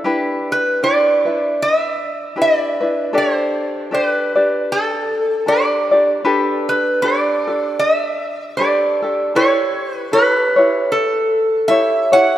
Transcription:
0.04 ukulele D4 E4 G4 B4
0.52 resonator guitar played with a steel bar B4
0.83 ukulele D4 E4 G4 B4, resonator guitar played with a steel bar D5
1.25 ukulele D4 E4 B4
1.62 resonator guitar played with a steel bar E5
2.36 ukulele D4 E4 G4 B4
2.42 resonator guitar played with a steel bar D5
2.81 ukulele D4 E4 B4
3.13 ukulele D4 G4 A4 D5
3.18 resonator guitar played with a steel bar C5
3.91 ukulele D4 G4 A4 D5, resonator guitar played with a steel bar C5
4.05 resonator guitar played with a steel bar B4
4.35 ukulele D4 G4 D5
4.72 resonator guitar played with a steel bar A4
5.46 ukulele D4 G4 A4 D5, resonator guitar played with a steel bar D5
5.91 ukulele D4 G4 D5
6.25 ukulele D4 G4 A4 B4
6.69 resonator guitar played with a steel bar B4
7.02 ukulele D4 G4 A4 B4, resonator guitar played with a steel bar D5
7.47 ukulele D4 G4 A4
7.79 resonator guitar played with a steel bar E5
8.57 ukulele D4 G4 A4 B4, resonator guitar played with a steel bar D5
9.02 ukulele D4 G4 A4
9.35 ukulele E4 G4 A4 C#5, resonator guitar played with a steel bar C#5
9.94 resonator guitar played with a steel bar B4
10.12 ukulele E4 G4 A4 C#5, resonator guitar played with a steel bar B4
10.56 ukulele E4 G4 C#5
10.92 resonator guitar played with a steel bar A4
11.68 ukulele E4 G4 A4 C#5, resonator guitar played with a steel bar E5
12.12 ukulele E4 G4 C#5, resonator guitar played with a steel bar F#5

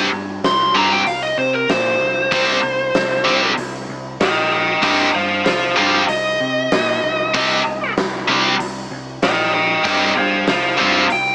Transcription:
0.13 picked electric bass G2
0.44 picked electric bass C2, lead electric guitar C6, snare, open hi-hat
0.74 picked electric bass G2, distorted electric guitar C3 G3 C4, lead electric guitar A#5
0.93 lead electric guitar G5
1.06 picked electric bass C2, lead electric guitar F5, open hi-hat
1.23 lead electric guitar D#5
1.38 picked electric bass C3, lead electric guitar C5
1.54 lead electric guitar A#4
1.69 picked electric bass A#2, lead electric guitar C5, snare, open hi-hat
2.00 picked electric bass C2
2.31 picked electric bass C2, distorted electric guitar C3 G3 C4, kick, open hi-hat
2.63 picked electric bass C2
2.95 picked electric bass C2, snare, open hi-hat
3.25 picked electric bass C2, distorted electric guitar C3 G3 C4, snare
3.58 picked electric bass C2, open hi-hat
3.89 picked electric bass C2
4.20 picked electric bass A#1, lead electric guitar D#5 G5, snare, open hi-hat
4.53 lead electric guitar D#5 G5
4.83 picked electric bass G2, distorted electric guitar C3 G3 C4, lead electric guitar D#5 G5, kick, open hi-hat
5.15 picked electric bass G2, lead electric guitar C5 F5
5.45 picked electric bass C2, lead electric guitar C5 F5, snare, open hi-hat
5.76 picked electric bass G2, distorted electric guitar C3 G3 C4, lead electric guitar C5 F5
6.08 picked electric bass C2, lead electric guitar D#5, open hi-hat
6.40 picked electric bass C3
6.72 picked electric bass A#2, snare, open hi-hat
7.04 picked electric bass C2
7.34 picked electric bass C2, distorted electric guitar C3 G3 C4, kick, open hi-hat
7.67 picked electric bass C2
7.97 picked electric bass C2, snare, open hi-hat
8.28 picked electric bass C2, distorted electric guitar C3 G3 C4
8.59 picked electric bass C2, open hi-hat
8.91 picked electric bass C2
9.23 picked electric bass A#1, lead electric guitar D#5 G5, snare, open hi-hat
9.53 lead electric guitar D#5 G5
9.84 picked electric bass G2, distorted electric guitar C3 G3 C4, lead electric guitar D#5 G5, kick, open hi-hat
10.17 picked electric bass G2, lead electric guitar C5 F5
10.47 picked electric bass C2, lead electric guitar C5 F5, snare, open hi-hat
10.78 picked electric bass G2, distorted electric guitar C3 G3 C4, lead electric guitar C5 F5
11.10 picked electric bass C2, lead electric guitar G5, open hi-hat

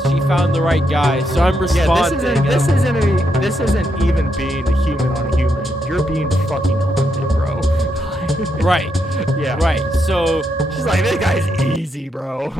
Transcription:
Already playing: synth texture C#5
0.05 analog synth bass C#3, cabasa
0.21 cabasa, low woodblock
0.38 analog synth bass G2, cabasa
0.54 cabasa
0.71 analog synth bass F2, cabasa, low woodblock
0.87 cabasa
1.03 analog synth bass C3, cabasa
1.20 cabasa, low woodblock
1.36 analog synth bass C#2, cabasa
1.53 cabasa
1.70 analog synth bass C#2, cabasa, low woodblock
1.86 cabasa
2.03 cabasa
2.19 cabasa, low woodblock
2.35 analog synth bass C#3, cabasa
2.52 cabasa
2.68 analog synth bass G2, cabasa, low woodblock
2.85 cabasa
3.01 analog synth bass F2, cabasa
3.18 cabasa, low woodblock
3.34 analog synth bass C3, cabasa
3.51 cabasa
3.67 analog synth bass C#2, cabasa, low woodblock
3.84 cabasa
4.00 analog synth bass C#2, cabasa
4.17 cabasa, low woodblock
4.33 cabasa
4.50 cabasa
4.66 analog synth bass C#2, cabasa, low woodblock
4.83 cabasa
4.99 analog synth bass C3, cabasa
5.16 cabasa, low woodblock
5.32 analog synth bass D#2, synth texture C#5, cabasa, low woodblock
5.49 cabasa
5.65 cabasa
5.82 cabasa, low woodblock
5.98 analog synth bass D#3, cabasa
6.15 cabasa
6.31 analog synth bass G2, cabasa, low woodblock
6.48 cabasa
6.64 analog synth bass G2, cabasa
6.80 cabasa, low woodblock
6.97 analog synth bass C#3, cabasa
7.13 cabasa
7.30 analog synth bass D#2, cabasa, low woodblock
7.46 cabasa
7.63 analog synth bass D#2, cabasa
7.79 cabasa, low woodblock
7.96 cabasa
8.12 cabasa
8.29 analog synth bass D#3, cabasa, low woodblock
8.45 cabasa
8.62 analog synth bass G2, cabasa
8.78 cabasa, low woodblock
8.95 analog synth bass G2, cabasa
9.11 cabasa
9.28 analog synth bass C#3, cabasa, low woodblock
9.44 cabasa
9.61 analog synth bass D#2, cabasa
9.77 cabasa, low woodblock
9.94 analog synth bass D#2, cabasa
10.10 cabasa
10.27 cabasa, low woodblock
10.43 cabasa
10.59 analog synth bass D#3, cabasa
10.76 cabasa, low woodblock
10.93 analog synth bass G2, cabasa
11.09 cabasa
11.26 analog synth bass G2, cabasa, low woodblock
11.42 cabasa
11.58 analog synth bass C#3, cabasa

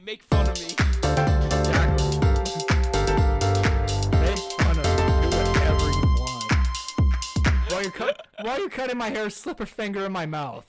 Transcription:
0.32 analog synth bass D2, grand piano F4 A4 C5 D5, ambient pad G4, kick, tambourine
0.46 closed hi-hat
0.51 ambient pad C5
0.55 open hi-hat, tambourine
0.69 closed hi-hat
0.79 kick, snare, clap, tambourine
0.86 ambient pad A5
0.93 closed hi-hat
1.03 analog synth bass D2, grand piano F4 A4 C5 D5, open hi-hat, tambourine
1.17 analog synth bass D2, grand piano F4 A4 C5 G5, ambient pad F5, snare, closed hi-hat
1.27 analog synth bass D2, grand piano F4 A4 C5 D5, kick, tambourine
1.40 snare
1.51 analog synth bass D2, grand piano F4 A4 C5 D5, open hi-hat, tambourine
1.65 snare, closed hi-hat
1.74 analog synth bass D2, grand piano F4 A4 C5 D5, kick, snare, clap, tambourine
1.88 kick
1.98 open hi-hat, tambourine
2.12 closed hi-hat
2.22 analog synth bass G1, grand piano G4 A4 A#4 F5, kick, tambourine
2.36 closed hi-hat
2.45 open hi-hat, tambourine
2.60 closed hi-hat
2.69 kick, snare, clap, tambourine
2.84 closed hi-hat
2.93 analog synth bass G1, grand piano G4 A4 A#4 F5, open hi-hat, tambourine
3.07 analog synth bass G1, grand piano G4 A4 A#4 A5, snare, closed hi-hat
3.17 analog synth bass G1, grand piano G4 A4 A#4 F5, kick, tambourine
3.41 analog synth bass G1, grand piano G4 A4 A#4 F5, open hi-hat, tambourine
3.55 snare, closed hi-hat
3.65 analog synth bass G1, grand piano G4 A4 A#4 F5, kick, snare, clap, tambourine
3.87 open hi-hat, tambourine
4.03 closed hi-hat
4.13 analog synth bass F1, grand piano G4 A4 D#5 F5, string section C6, kick, tambourine
4.27 closed hi-hat
4.36 open hi-hat, tambourine
4.50 closed hi-hat
4.60 kick, snare, clap, tambourine
4.74 closed hi-hat
4.84 analog synth bass F1, grand piano G4 A4 D#5 F5, open hi-hat, tambourine
4.98 analog synth bass F1, grand piano G4 A4 D#5 A5, snare, closed hi-hat
5.08 grand piano G4 A4 D#5 F5, kick, tambourine
5.21 snare
5.31 analog synth bass F1, grand piano G4 A4 D#5 F5, open hi-hat, tambourine
5.45 snare, closed hi-hat
5.55 analog synth bass F1, grand piano G4 A4 D#5 F5, kick, snare, clap, tambourine
5.69 kick
5.79 open hi-hat, tambourine
5.93 closed hi-hat
6.03 kick
6.17 closed hi-hat
6.27 open hi-hat
6.41 closed hi-hat
6.51 kick, clap
6.65 closed hi-hat
6.75 open hi-hat
6.88 closed hi-hat
6.98 kick
7.12 clap
7.22 open hi-hat
7.36 kick, closed hi-hat
7.46 kick, clap
7.70 open hi-hat
7.84 closed hi-hat

